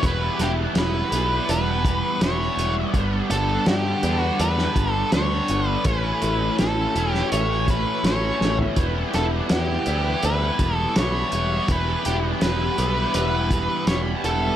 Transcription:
Already playing: G3 B3 E4 G4
0.03 E1 E3 G3 B3 E4 B4, kick, closed hi-hat
0.39 E1 G4, snare, closed hi-hat
0.75 E1 B4, snare, closed hi-hat
1.12 B1 E3 G3 B3 E4, closed hi-hat
1.49 E1 B4, closed hi-hat
1.85 kick, closed hi-hat
2.21 E1 E3 G3 B3 E4 C#5, snare, closed hi-hat
2.57 E1, closed hi-hat
2.94 G1 G2 D3 G3 B3 D4, kick, closed hi-hat
3.30 G1 A4, closed hi-hat
3.66 G2 G4, snare, closed hi-hat
4.03 E2 G2 D3 G3 B3 D4, closed hi-hat
4.20 F#4
4.40 E2 B4, closed hi-hat
4.58 snare
4.76 G1, kick, closed hi-hat
4.92 A4
5.12 D2 G2 D3 G3 B3 D4 C#5, snare, closed hi-hat
5.48 G1, closed hi-hat
5.69 B4
5.85 A1 A2 E3 A3 C#4 E4 F#4 B4, kick, closed hi-hat
6.22 A1, closed hi-hat
6.59 A1 A4, snare, closed hi-hat
6.95 E1 A2 E3 A3 C#4 E4, closed hi-hat
7.11 G4, snare
7.32 A1 C#5, closed hi-hat
7.68 B4, kick, closed hi-hat
8.04 A1 A2 E3 A3 C#4 E4 C#5, snare, closed hi-hat
8.41 A1, snare
8.59 floor tom
8.76 E1 E3 G3 B3 G4, kick, closed hi-hat
8.80 E4
9.14 E1 A4, snare, closed hi-hat
9.49 E2 G4, snare, closed hi-hat
9.86 D2 E3 G3 B3 E4, closed hi-hat
10.23 D2 B4, closed hi-hat
10.59 E1, kick, closed hi-hat
10.76 A4
10.95 B1 E3 G3 B3 E4 C#5, snare, closed hi-hat
11.32 E1, closed hi-hat
11.68 E1 E3 G3 B3 D4 E4 B4, kick, closed hi-hat
12.05 E1 G4, closed hi-hat
12.41 E1 B4, snare, closed hi-hat
12.77 B1 E3 G3 B3 E4, closed hi-hat
13.14 E1 B4, closed hi-hat
13.51 kick, closed hi-hat
13.87 E1 E3 G3 B3 E4 C#5, snare, closed hi-hat
14.24 E1 A4, closed hi-hat

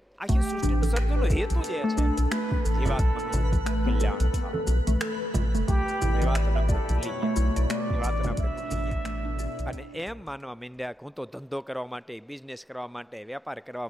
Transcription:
0.28 B1 A3 G4 B4, kick, closed hi-hat, shaker
0.49 shaker
0.62 A1 D4, low conga, shaker
0.82 A4, closed hi-hat, high conga, shaker
0.96 finger snap, closed hi-hat, shaker
1.16 B4
1.30 A4, kick, high bongo, shaker
1.50 B1, closed hi-hat, high conga, shaker
1.64 closed hi-hat, shaker
1.83 A3
1.97 B1 D4, shaker
2.17 B1 A4, closed hi-hat, shaker
2.31 A3 B4, finger snap, closed hi-hat, high bongo, shaker
2.51 kick, high conga
2.65 A1 A4, shaker
2.85 F#1, high conga, low conga, shaker
2.99 B1, kick, closed hi-hat, shaker
3.19 shaker
3.32 A1, low conga, shaker
3.52 kick, closed hi-hat, high conga, shaker
3.65 A3, finger snap, closed hi-hat, shaker
3.86 B3
3.99 A4, high bongo, shaker
4.20 B1, closed hi-hat, high conga, shaker
4.34 kick, closed hi-hat, shaker
4.53 A4, high conga
4.67 B1, high bongo, shaker
4.87 B1 A3, closed hi-hat, high conga, shaker
5.01 A4, finger snap, closed hi-hat, shaker
5.34 A1, high conga, low conga, shaker
5.54 F#1 A3, shaker
5.68 B1 B2 A3 G4, kick, closed hi-hat, shaker
5.88 shaker
6.02 A1 E4, low conga, shaker
6.21 D5, closed hi-hat, high conga, shaker
6.33 A3, finger snap, closed hi-hat, shaker
6.55 E5
6.69 A4 D5, kick, high bongo, shaker
6.89 B1, closed hi-hat, high conga, shaker
7.03 C#5, closed hi-hat, shaker
7.22 A3 D4
7.36 B1 E4, shaker
7.56 B1 D5, closed hi-hat, shaker
7.70 A3 D5, finger snap, closed hi-hat, high bongo, shaker
7.90 kick, high conga
8.00 A1 E4
8.04 D5, shaker
8.23 F#1, high conga, low conga, shaker
8.37 B1 E5, kick, closed hi-hat, shaker
8.58 shaker
8.71 A1, low conga, shaker
8.91 kick, closed hi-hat, high conga, shaker
9.05 A3, finger snap, closed hi-hat, shaker
9.25 D4
9.38 D5, high bongo, shaker
9.58 B1, closed hi-hat, high conga, shaker
9.72 kick, closed hi-hat, shaker
9.92 D5, high conga
10.06 B1, high bongo, shaker
10.26 B1 A3, closed hi-hat, high conga, shaker
10.39 D5, finger snap, closed hi-hat, shaker
10.60 shaker
10.74 A1, high conga, low conga, shaker
10.93 F#1 A3, high bongo, shaker

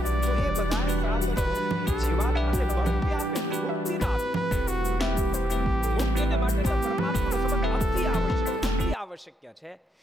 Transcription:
Already playing: B1 E3 G3 D4 G4 B4 F#5
0.04 D5, shaker
0.22 D4 F#4 G4 B4, shaker
0.38 E1, kick
0.56 G4, shaker
0.71 B4, snare, shaker
0.87 D4 F#4 G4 B4, shaker
1.03 E5
1.21 F#4, shaker
1.37 E1 D4 F#4 G4 B4 D5, kick, shaker
1.55 shaker
1.71 low conga
1.86 B1 D4 F#4 G4 A4 B4, kick, shaker
2.03 B4, shaker
2.21 shaker
2.35 D4 G4 B4 E5 F#5
2.53 F#4, kick, shaker
2.69 D5, shaker
2.85 D4 G4 B4 F#5, low conga, shaker
3.02 kick
3.19 G4, shaker
3.35 B4, snare, shaker
3.50 D4 F#4 G4 B4, shaker
3.69 E5
3.85 F#4, shaker
4.00 A1 G3 A3 C4 E4 G4 B4 C5, kick, shaker
4.19 shaker
4.34 B4, low conga
4.51 E1 C4 E4 G4 A4 B4, kick, shaker
4.67 F#4 B4, shaker
4.85 shaker
4.99 C4 E4 G4 B4 E5, snare
5.17 G4, kick, shaker
5.34 G4 C5, shaker
5.50 C4 E4 G4 B4, shaker
5.66 A1, kick
5.83 A4, shaker
5.99 B4, snare, shaker
6.15 C4 E4 G4 B4, shaker
6.32 E5
6.49 G4, shaker
6.64 A1 C4 E4 G4 B4 C5, kick, shaker
6.83 shaker
6.98 B4, low conga
7.14 E1 C4 E4 G4 A4 B4, kick, shaker
7.30 G4 B4, shaker
7.49 shaker
7.63 C4 E4 G4 A4 B4 E5
7.80 G4, kick, shaker
7.96 C5, shaker
8.13 C4 E4 G4 B4, low conga, shaker
8.28 C4 E4 G4 B4, kick
8.46 C4 E4 G4 B4 C5, shaker
8.62 E1 G5, snare, shaker
8.79 C4 E4 G4 A4, kick, shaker

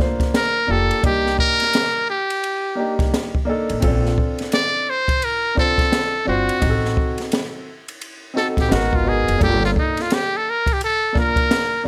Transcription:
0.00 A#3 D4 F4 C5, snare
0.20 kick, snare, ride
0.34 A#4, snare, hi-hat pedal, ride
0.67 F1 A#3 D4 F4 G4 A4
0.91 ride
1.02 C2 A#3 D4 D#4 G4, kick, ride
1.26 snare
1.39 A#4, kick
1.60 snare, ride
1.73 snare, hi-hat pedal, ride
2.10 G4
2.30 ride
2.44 ride
2.75 A#3 D4 D#4 G4
2.99 C2, kick, snare, ride
3.14 snare, hi-hat pedal, ride
3.35 kick
3.45 A#3 D4 D#4
3.49 A4
3.69 A1, ride
3.80 A#1 C4 C#4 F4 A4, kick, ride
3.88 D4
4.05 snare
4.18 kick
4.38 snare, ride
4.52 D5, snare, hi-hat pedal, ride
4.90 C5
5.08 kick, ride
5.22 A#4, ride
5.55 C4 D4 F4 C5, kick, snare
5.59 A4
5.78 kick, snare, ride
5.92 snare, hi-hat pedal, ride
6.25 G1 C4 D4 F4 F#4 C5
6.49 ride
6.59 A1 C4 D#4 F#4 G4, kick, ride
6.70 A4
6.85 snare
6.97 kick
7.18 snare, ride
7.32 snare, hi-hat pedal, ride
7.88 ride
8.01 ride
8.34 C4 D#4 F#4 A4, snare
8.57 A1 G4, kick, snare, ride
8.69 G#1 B3 D#4 F#4, snare, hi-hat pedal, ride
8.73 F#4 A#4
8.93 F4, kick
9.04 B3 D#4 F#4 A#4
9.09 G#4
9.28 F1, ride
9.38 G1 A#3 D4 F4, kick, ride
9.42 G4 A4
9.64 F4, snare
9.76 D#4, kick
9.97 snare, ride
10.02 F4
10.10 G4, snare, hi-hat pedal, ride
10.37 A4
10.50 A#4
10.66 kick, ride
10.73 G4
10.81 A4, ride
11.13 A#3 D4 F4, kick, snare
11.17 A#4
11.36 kick, ride
11.51 snare, hi-hat pedal, ride
11.83 A#3 D4

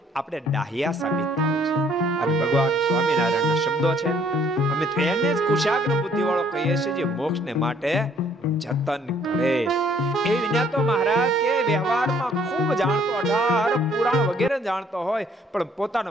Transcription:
0.46 C#3
0.85 F3
0.99 C#4
1.11 F3
1.36 D#3 D#4
1.76 C#3
1.88 F4
2.00 F3
2.25 D#3 A#4
2.52 C#3
2.90 F3
3.17 F3
3.43 D#3
3.80 C#3
4.04 F3 F#4
4.33 D#3
4.57 C#3 G#4
4.96 F3 A#4
5.22 F3
5.34 G#4
5.49 D#3
5.60 G#4
5.86 C#3 A#4
6.11 G#3 G#4
6.52 F4
6.64 C#3 C#4
7.04 F3
7.29 F3
7.55 D#3
7.93 C#3
8.18 F3
8.44 D#3
8.71 C#3
9.09 F3
9.22 D#4
9.34 F3
9.66 F4
9.99 C#3
10.13 G#4
10.24 F3
10.50 D#3 A#4
10.77 C#3 A#4
11.15 F3
11.67 D#3
11.83 F#4
12.06 C#3 F4
12.32 F3 F#4
12.58 D#3
12.84 C#3 G#4
13.23 F3 A#4
13.49 F3
13.65 G#4
13.75 D#3
13.90 G#4
14.13 C#3 A#4
14.39 F3 G#4

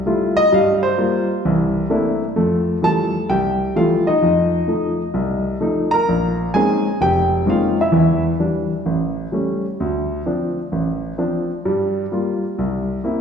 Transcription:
0.06 G3 A3 E4 F4
0.37 D#5
0.52 G2 G3 F5
0.83 C5
0.98 G3 A#3 F4
1.45 C2 E3
1.90 A3 A#3 C4 D4 E4
2.36 F2 A3
2.82 E3 F3 G3 A3 A4 A5
3.29 C2 G4 G5
3.76 E3 F3 G3 A3 F4 F5
4.07 D#4 D#5
4.22 F2
4.68 F3 A3 D#4
5.14 C2
5.61 F3 A3 D#4
5.91 A#4 A#5
6.09 A#1
6.54 G#3 A#3 C4 C#4 D#4 G#4 G#5
7.01 F1 G4 G5
7.46 G#3 A#3 C4 C#4 D#4 F4 F5
7.81 E4 E5
7.92 E2 E3
8.39 E3 G3 D4
8.86 A1
9.32 G3 A3 C#4
9.80 D2
10.26 F3 C4 D4
10.72 A1
11.18 F3 C4 D4
11.65 G2 G3
12.12 G3 A#3 F4
12.59 C2
13.04 A#3 C4 E4

